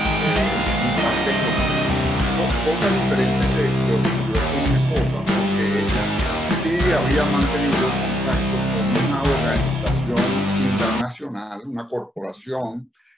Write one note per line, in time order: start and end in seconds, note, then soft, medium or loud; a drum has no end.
0.00 0.95 G#2 medium
0.00 0.96 D#3 loud
0.00 0.97 G#3 loud
0.00 0.36 G5 medium
0.05 0.34 G#1 loud
0.05 0.35 G#2 medium
0.05 0.35 D#3 loud
0.05 0.36 G#3 medium
0.05 kick medium
0.05 ride medium
0.36 0.65 C2 medium
0.36 0.66 G#2 medium
0.36 0.66 D#3 loud
0.36 0.67 G#3 loud
0.36 1.00 F5 loud
0.36 kick medium
0.36 ride loud
0.66 0.95 B1 medium
0.66 0.96 G#2 medium
0.66 0.96 D#3 medium
0.66 0.96 G#3 medium
0.66 kick medium
0.66 ride medium
0.97 1.26 C1 loud
0.97 1.26 C2 medium
0.97 1.26 G2 loud
0.97 1.27 C3 loud
0.97 1.86 D#5 medium
0.97 snare medium
1.12 snare medium
1.27 1.57 C1 medium
1.27 1.58 C2 medium
1.27 1.58 G2 loud
1.27 1.58 C3 loud
1.42 high tom medium
1.58 1.87 C1 loud
1.58 1.88 C2 loud
1.58 1.88 G2 medium
1.58 1.89 C3 loud
1.58 kick loud
1.58 mid tom loud
1.89 2.18 C2 medium
1.89 2.18 G2 medium
1.89 2.19 C3 loud
1.89 floor tom loud
2.04 floor tom medium
2.19 2.48 C1 loud
2.19 2.50 C2 loud
2.19 kick loud
2.19 crash medium
2.50 2.79 A#1 loud
2.50 2.81 A#2 loud
2.50 kick loud
2.81 4.00 C1 loud
2.81 4.03 C2 loud
2.81 snare loud
2.81 crash medium
3.42 kick loud
3.42 crash medium
4.04 4.33 C1 medium
4.04 4.29 C2 medium
4.04 snare loud
4.04 crash medium
4.35 4.63 D#1 loud
4.35 4.65 D#2 medium
4.35 kick loud
4.66 4.94 C1 medium
4.66 4.90 C2 medium
4.66 kick loud
4.66 crash medium
4.96 5.25 C1 medium
4.96 5.21 C2 medium
4.96 kick loud
5.27 5.84 G1 loud
5.27 5.87 G2 loud
5.27 snare loud
5.27 crash medium
5.89 6.17 G#1 loud
5.89 6.18 G#2 loud
5.89 kick loud
5.89 crash medium
6.19 6.47 D#1 loud
6.19 6.49 D#2 loud
6.19 kick loud
6.49 6.78 C1 medium
6.49 6.74 C2 medium
6.49 snare loud
6.49 crash medium
6.80 7.08 C1 loud
6.80 7.10 C2 medium
6.80 kick loud
7.11 7.39 C1 loud
7.11 7.41 C2 loud
7.11 kick loud
7.11 crash medium
7.41 7.70 A#1 loud
7.41 7.71 A#2 loud
7.41 kick loud
7.72 8.90 C1 loud
7.72 8.94 C2 loud
7.72 snare loud
7.72 crash medium
8.33 kick loud
8.33 crash medium
8.94 9.23 C1 medium
8.94 9.19 C2 medium
8.94 snare loud
8.94 crash medium
9.25 9.54 D#1 loud
9.25 9.55 D#2 loud
9.25 kick loud
9.55 9.84 C1 medium
9.55 9.80 C2 medium
9.55 kick loud
9.55 crash medium
9.86 10.15 C1 medium
9.86 10.11 C2 medium
9.86 kick loud
10.16 10.75 G1 medium
10.16 10.77 G2 loud
10.16 snare loud
10.16 crash medium
10.78 11.02 D1 medium
10.78 11.02 D2 loud
10.78 snare medium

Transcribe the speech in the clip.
eh, mi parte profesional. cosa diferente que, que, ocurrió con mi esposa porque ella sí había mantenido contacto con una organización internacional, una corporación